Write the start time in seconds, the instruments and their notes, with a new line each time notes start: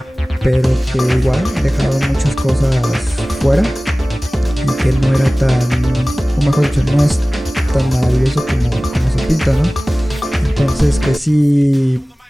Already playing: grand piano A3 C4 D4 F4, ambient pad C4 C5
0.18 acid bass D2
0.30 acid bass D2
0.41 acid bass A2
0.53 acid bass D2
0.64 acid bass D2, grand piano A3 C4 D4 F4, ambient pad D4 D5, kick, cross-stick, closed hi-hat, tambourine, crash
0.76 closed hi-hat, tambourine
0.87 acid bass C3, open hi-hat
0.99 grand piano A3 C4 D4 F4, cross-stick, closed hi-hat, tambourine, high woodblock
1.10 acid bass D2, kick, clap, closed hi-hat
1.22 acid bass D2, closed hi-hat, tambourine
1.33 acid bass A2, grand piano A3 C4 D4 F4, cross-stick, open hi-hat
1.45 acid bass D2, closed hi-hat, tambourine, high woodblock
1.56 acid bass D2, kick, clap, closed hi-hat, tambourine
1.68 cross-stick, closed hi-hat, tambourine
1.80 acid bass C3, grand piano A3 C4 D4 F4, snare, open hi-hat
1.91 closed hi-hat, tambourine
2.03 acid bass D2, kick, cross-stick, clap, closed hi-hat, tambourine
2.14 acid bass D2, grand piano A3 C4 D4 A4, closed hi-hat, tambourine
2.26 acid bass A2, open hi-hat
2.38 acid bass D2, cross-stick, closed hi-hat, tambourine, high woodblock
2.48 acid bass D2, grand piano A3 C4 D4 F4, kick, closed hi-hat, tambourine
2.60 closed hi-hat, tambourine
2.72 acid bass C3, cross-stick, open hi-hat
2.83 grand piano A3 C4 D4 F4, closed hi-hat, tambourine, high woodblock
2.95 acid bass D2, kick, clap, closed hi-hat, tambourine
3.07 acid bass D2, cross-stick, closed hi-hat, tambourine
3.18 acid bass A2, grand piano A3 C4 D4 F4, open hi-hat
3.30 acid bass D2, closed hi-hat, tambourine, high woodblock
3.40 acid bass D2, kick, cross-stick, closed hi-hat, tambourine
3.53 closed hi-hat, tambourine
3.64 acid bass C3, grand piano A3 C4 D4 F4, snare, clap, open hi-hat
3.75 cross-stick, closed hi-hat, tambourine
3.87 acid bass D2, kick, clap, closed hi-hat, tambourine
3.99 acid bass D2, grand piano A3 C4 D4 A4, closed hi-hat, tambourine
4.10 acid bass A2, cross-stick, open hi-hat
4.22 acid bass D2, closed hi-hat, tambourine
4.33 acid bass D2, grand piano A3 C4 D4 F4, kick, closed hi-hat, tambourine
4.45 cross-stick, closed hi-hat, tambourine
4.56 acid bass C3, open hi-hat
4.67 grand piano A3 C4 D4 F4, closed hi-hat, tambourine, high woodblock
4.79 acid bass D2, kick, cross-stick, clap, closed hi-hat, tambourine
4.91 acid bass D2, closed hi-hat, tambourine
5.03 acid bass A2, grand piano A3 C4 D4 F4, open hi-hat
5.14 acid bass D2, cross-stick, closed hi-hat, tambourine, high woodblock
5.26 acid bass D2, kick, clap, closed hi-hat, tambourine
5.38 closed hi-hat, tambourine
5.49 acid bass C3, grand piano A3 C4 D4 F4, cross-stick, snare, open hi-hat
5.61 closed hi-hat, tambourine
5.71 acid bass D2, kick, clap, closed hi-hat, tambourine
5.84 acid bass D2, grand piano A3 C4 D4 A4, cross-stick, closed hi-hat, tambourine
5.95 acid bass A2, open hi-hat
6.07 acid bass D2, closed hi-hat, tambourine, high woodblock
6.18 acid bass D2, grand piano A3 C4 D4 F4, kick, cross-stick, closed hi-hat, tambourine
6.30 closed hi-hat, tambourine
6.41 acid bass C3, open hi-hat
6.53 grand piano A3 C4 D4 F4, cross-stick, closed hi-hat, tambourine, high woodblock
6.64 acid bass D2, kick, clap, closed hi-hat, tambourine
6.76 acid bass D2, closed hi-hat, tambourine
6.87 acid bass A2, grand piano A3 C4 D4 F4, cross-stick, open hi-hat
6.99 acid bass D2, closed hi-hat, tambourine, high woodblock
7.10 acid bass D2, kick, closed hi-hat, tambourine
7.22 cross-stick, closed hi-hat, tambourine
7.33 grand piano A3 C4 D4 F4, snare, clap, open hi-hat
7.45 acid bass D2, closed hi-hat, tambourine
7.56 acid bass D2, kick, cross-stick, clap, closed hi-hat, tambourine
7.68 grand piano A3 C4 D4 A4, closed hi-hat, tambourine
7.80 acid bass A2, open hi-hat
7.91 acid bass D2, cross-stick, closed hi-hat, tambourine
8.03 acid bass D2, grand piano A3 C4 D4 F4, ambient pad A3 A4, kick, cross-stick, closed hi-hat, tambourine
8.14 closed hi-hat, tambourine
8.26 acid bass C3, open hi-hat
8.37 grand piano A3 C4 D4 F4, cross-stick, closed hi-hat, tambourine, high woodblock
8.49 acid bass D2, kick, clap, closed hi-hat, tambourine
8.60 acid bass D2, closed hi-hat, tambourine
8.72 acid bass A2, grand piano A3 C4 D4 F4, cross-stick, open hi-hat
8.84 acid bass D2, closed hi-hat, tambourine, high woodblock
8.95 acid bass D2, kick, clap, closed hi-hat, tambourine
9.07 cross-stick, closed hi-hat, tambourine
9.18 acid bass C3, grand piano A3 C4 D4 F4, snare, open hi-hat
9.30 closed hi-hat, tambourine
9.41 acid bass D2, kick, cross-stick, clap, closed hi-hat, tambourine
9.53 acid bass D2, grand piano A3 C4 D4 A4, closed hi-hat, tambourine
9.64 acid bass A2, open hi-hat
9.76 acid bass D2, cross-stick, closed hi-hat, tambourine, high woodblock
9.87 acid bass D2, grand piano A3 C4 D4 F4, kick, closed hi-hat, tambourine
9.99 closed hi-hat, tambourine
10.10 acid bass C3, cross-stick, open hi-hat
10.22 grand piano A3 C4 D4 F4, closed hi-hat, tambourine, high woodblock
10.33 acid bass D2, kick, clap, closed hi-hat, tambourine
10.45 acid bass D2, cross-stick, closed hi-hat, tambourine
10.56 acid bass A2, grand piano A3 C4 D4 F4, open hi-hat
10.68 acid bass D2, closed hi-hat, tambourine, high woodblock
10.79 acid bass D2, kick, cross-stick, closed hi-hat, tambourine
10.91 closed hi-hat, tambourine
11.02 acid bass C3, grand piano A3 C4 D4 F4, snare, clap, open hi-hat
11.14 tambourine